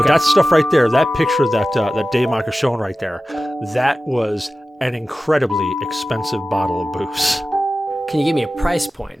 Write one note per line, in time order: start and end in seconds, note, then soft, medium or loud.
0.00 0.26 D4 medium
0.00 0.59 A4 soft
0.00 0.59 F#5 soft
0.00 0.25 D6 medium
0.00 1.29 F#6 loud
0.26 0.59 D4 soft
0.26 0.92 D6 medium
0.59 0.89 A4 soft
0.59 0.89 F#5 soft
0.93 1.23 A4 soft
0.93 1.23 F#5 soft
0.93 1.24 B5 medium
1.25 1.58 B4 medium
1.25 2.27 B5 medium
1.59 1.90 D5 soft
1.59 1.90 G5 soft
1.94 2.25 D5 soft
1.94 2.25 G5 soft
2.26 2.61 A4 soft
2.26 2.62 E5 medium
2.62 2.95 C#5 soft
2.62 2.95 E5 soft
2.97 3.31 C#5 soft
2.97 3.31 E5 soft
3.29 5.42 D4 soft
3.29 5.43 A4 soft
3.29 5.44 D5 soft
3.34 5.13 F#5 medium
5.49 5.83 D4 soft
5.49 6.18 B5 medium
5.84 6.15 A4 soft
5.84 6.15 F#5 soft
6.17 6.48 A4 soft
6.17 6.48 F#5 soft
6.17 6.51 A5 medium
6.52 6.85 D4 soft
6.52 7.19 A5 medium
6.86 7.16 A4 soft
6.86 7.16 F#5 soft
7.19 7.50 A4 soft
7.19 7.53 F#5 medium
7.52 7.86 G4 medium
7.52 7.86 G5 medium
7.87 8.18 B4 soft
7.87 8.18 G5 soft
8.20 8.51 B4 soft
8.20 8.52 G5 soft
8.54 8.88 D4 soft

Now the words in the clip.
Okay. that stuff right there, that picture that uh, that Damok is showing right there, that was an incredibly expensive bottle of booze. Can you give me a price point?